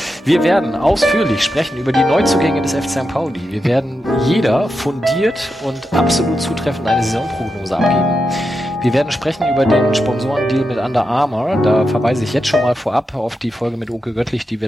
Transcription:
0.00 2.19 C3 soft
0.00 2.18 G3 soft
0.00 2.20 C4 soft
0.00 0.31 D#4 soft
0.00 1.95 A#4 soft
0.00 0.36 D5 medium
0.00 2.22 D#5 medium
0.32 2.20 A#3 soft
0.32 0.37 D#4 soft
0.32 2.20 F4 soft
0.32 2.21 C5 soft
0.38 2.19 D#4 soft
1.02 1.96 D5 medium
1.94 2.22 A#4 soft
1.94 4.68 G5 medium
2.18 4.06 G2 soft
2.18 4.06 G3 soft
2.18 4.07 C#4 soft
2.18 4.08 F4 soft
2.23 4.08 A#4 soft
4.04 5.92 C3 soft
4.04 5.91 A#3 soft
4.04 5.94 E4 soft
4.04 5.93 G4 soft
4.09 5.93 G#4 soft
5.03 5.98 E5 medium
5.92 9.67 F2 soft
5.92 7.77 C3 soft
5.92 9.67 D#3 soft
5.92 9.67 A#3 soft
5.92 9.67 D#4 soft
5.92 5.96 G#4 soft
5.92 6.84 F5 medium
5.98 7.78 G#4 soft
6.87 7.76 G5 medium
7.79 9.66 C3 soft
7.79 9.66 F3 soft
7.79 9.67 G#3 soft
7.79 9.65 C4 soft
7.79 9.68 F4 soft
7.79 9.43 G#5 medium
7.83 9.65 D#5 soft
9.41 9.70 F5 medium
9.65 11.53 A2 soft
9.65 11.54 A3 soft
9.65 11.53 C4 soft
9.65 11.55 D#4 soft
9.69 10.35 G4 soft
9.69 11.53 C5 soft
9.69 10.35 D#5 medium
10.36 11.53 G4 soft
10.36 12.17 D5 medium
11.51 12.73 G#2 soft
11.51 12.73 G#3 soft
11.51 12.73 C4 soft
11.56 12.73 D3 soft
11.56 12.73 F#4 soft
12.54 12.73 D#5 medium

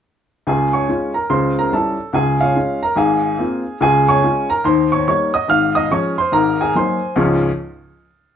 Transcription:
0.47 0.82 C#2 medium
0.47 0.82 C#3 medium
0.47 0.72 G#4 medium
0.47 0.73 G#5 medium
0.73 1.12 C#5 medium
0.73 1.12 G#5 medium
0.73 1.14 C#6 medium
0.89 1.11 G#3 soft
0.89 1.12 C#4 soft
0.89 1.12 F4 soft
1.14 1.29 A#4 soft
1.14 1.29 A#5 medium
1.30 1.65 C#2 medium
1.30 1.65 C#3 medium
1.30 1.55 C5 medium
1.30 1.56 C6 medium
1.59 1.72 A#4 medium
1.59 1.73 A#5 medium
1.72 1.95 G3 soft
1.72 1.96 C#4 soft
1.72 1.96 E4 soft
1.72 2.12 A4 soft
1.72 2.14 A5 medium
2.13 2.49 C#2 medium
2.13 2.49 C#3 medium
2.13 2.39 G#4 medium
2.13 2.40 G#5 medium
2.41 2.55 F4 medium
2.41 2.80 C#5 medium
2.41 2.82 F5 medium
2.56 2.79 G#3 soft
2.56 2.79 C#4 soft
2.56 2.79 F4 soft
2.83 2.98 A#4 medium
2.83 2.98 A#5 medium
2.96 3.32 G#1 medium
2.96 3.32 G#2 medium
2.96 3.77 G#4 medium
2.96 3.77 F5 medium
2.96 3.81 G#5 medium
3.39 3.62 A#3 soft
3.39 3.62 C4 soft
3.39 3.62 F4 soft
3.81 4.16 C#2 medium
3.81 4.16 C#3 medium
3.81 4.07 G#4 medium
3.81 4.08 G#5 loud
4.08 4.48 C#5 medium
4.08 4.48 G#5 medium
4.08 4.50 C#6 medium
4.24 4.47 G#3 soft
4.24 4.46 C#4 soft
4.24 4.47 F4 soft
4.50 4.64 A#4 medium
4.50 4.65 A#5 medium
4.64 5.00 D#2 medium
4.64 5.01 D#3 medium
4.64 4.90 C5 medium
4.64 4.91 C6 medium
4.92 5.07 C#5 medium
4.92 5.06 C#6 medium
5.08 5.31 G3 soft
5.08 5.31 A#3 soft
5.08 5.31 D#4 soft
5.08 5.33 C#5 medium
5.08 5.34 C#6 medium
5.34 5.49 D#5 medium
5.34 5.49 D#6 medium
5.48 5.84 G#1 medium
5.48 5.84 G#2 medium
5.48 5.74 F5 medium
5.48 5.76 F6 loud
5.75 5.90 D#5 medium
5.75 5.91 D#6 medium
5.91 6.14 F3 soft
5.91 6.14 G#3 soft
5.91 6.15 C#4 soft
5.91 6.16 C#5 medium
5.91 6.18 C#6 medium
6.18 6.33 C5 medium
6.18 6.33 C6 medium
6.32 6.68 G#1 medium
6.32 6.68 G#2 medium
6.32 6.58 A#4 medium
6.32 6.59 A#5 medium
6.61 6.75 G#4 medium
6.61 6.75 G#5 medium
6.75 6.98 F#3 soft
6.75 6.98 A#3 soft
6.75 6.99 D#4 soft
6.75 7.15 C5 soft
6.75 7.15 G#5 soft
6.75 7.18 C6 medium
7.16 7.44 C#2 medium
7.16 7.44 G#2 medium
7.16 7.44 F3 medium
7.16 7.44 G#3 medium
7.16 7.44 C#4 medium
7.16 7.45 F4 medium
7.16 7.45 C#6 medium

